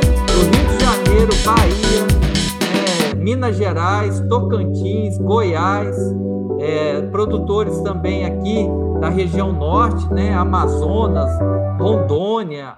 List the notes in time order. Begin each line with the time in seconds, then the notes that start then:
Already playing: G3 B3 D4 E4 B4
0.02 E2 B4, kick, closed hi-hat, shaker
0.16 shaker
0.28 E1 G3 D4 E4 A4, open hi-hat
0.41 E2, closed hi-hat, high bongo, high conga, shaker
0.53 E2, kick, snare, closed hi-hat, shaker
0.67 G3 D4 E4 B4, shaker
0.80 E1, open hi-hat, high bongo, high conga
0.93 closed hi-hat, shaker
1.05 E2 G3 D4 E4 B4, kick, closed hi-hat, shaker
1.18 closed hi-hat, high conga, low conga, shaker
1.31 E1, open hi-hat, high bongo
1.44 E2 G3 D4 E4 B4, closed hi-hat, shaker
1.57 E2, kick, snare, closed hi-hat, shaker
1.71 open hi-hat, high bongo, shaker
1.83 E1 G3 D4 E4 B4, open hi-hat
1.97 closed hi-hat, shaker
2.09 E2, kick, closed hi-hat, shaker
2.22 snare, closed hi-hat, high bongo, low conga, shaker
2.34 E1, open hi-hat, high conga
2.48 E2, closed hi-hat, shaker
2.61 snare, closed hi-hat, high bongo, shaker
2.73 G3 D4 E4 B4, snare, shaker
2.87 open hi-hat
3.00 snare, closed hi-hat, shaker
3.12 G2 G3 D4 F#4 B4 D5 F#5
3.51 G3 D4 F#4 B4, closed hi-hat
3.64 closed hi-hat
3.77 closed hi-hat
3.90 G3 D4 F#4 B4
4.03 closed hi-hat
4.16 C#5, closed hi-hat
4.42 G3 D4 F#4 A4
4.55 closed hi-hat
4.68 D5, closed hi-hat
4.80 G3 D4 F#4 B4
5.07 closed hi-hat
5.19 G3 D4 F#4 B4, closed hi-hat
5.33 closed hi-hat
5.58 G3 D4 F#4 B4, closed hi-hat
5.72 B4, closed hi-hat
5.85 closed hi-hat
5.97 G3 D4 F#4 B4
6.11 closed hi-hat
6.23 B4, closed hi-hat
6.49 G3 D4 F#4 A4
6.62 closed hi-hat
6.75 closed hi-hat
6.88 G3 D4 F#4 B4
7.14 closed hi-hat
7.26 E2 G3 D4 E4 B4, closed hi-hat
7.40 closed hi-hat
7.65 G3 D4 E4 B4, closed hi-hat
7.79 closed hi-hat
7.92 closed hi-hat
8.04 G3 D4 E4 B4
8.17 closed hi-hat
8.30 closed hi-hat
8.56 G3 D4 E4 A4
8.69 closed hi-hat
8.82 closed hi-hat
8.94 G3 D4 E4 B4
9.21 closed hi-hat
9.33 G3 D4 E4 B4, closed hi-hat
9.47 closed hi-hat
9.72 G3 D4 E4 B4, closed hi-hat
9.85 closed hi-hat
9.98 closed hi-hat
10.11 G3 D4 E4 B4
10.24 closed hi-hat
10.37 closed hi-hat
10.62 G3 D4 E4 A4
10.76 closed hi-hat
10.89 closed hi-hat
11.01 G3 D4 E4 B4
11.15 E5
11.27 closed hi-hat
11.40 G2 G3 D4 F#4 B4 D5 F#5, closed hi-hat
11.53 closed hi-hat
11.79 G3 D4 F#4 B4, closed hi-hat
11.92 C#5, closed hi-hat
12.05 closed hi-hat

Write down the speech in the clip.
do Rio de Janeiro, Bahia, né, Minas Gerais, Tocantins, Goiás, é, produtores também aqui da região norte, né, Amazonas, Rondônia,